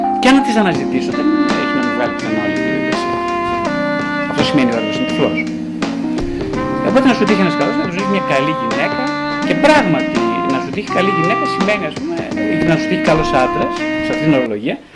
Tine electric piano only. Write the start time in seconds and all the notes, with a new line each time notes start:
Already playing: G#3 C4 D4 F4
0.04 G5
0.39 G#5
0.74 G3 A#3 C4 F4
2.55 G3 A#3 C4 G4
3.64 F3 G#3 C4 D5
5.08 F3 A#3 B3 D#4
5.81 A#3 C#4
6.03 B3 D#4
6.17 C#4 F4
6.40 D#4 G4
6.52 D3 G3 A#3 D4
9.41 F3 G3 C4 C#4
12.30 G3 A#3 C4 D#4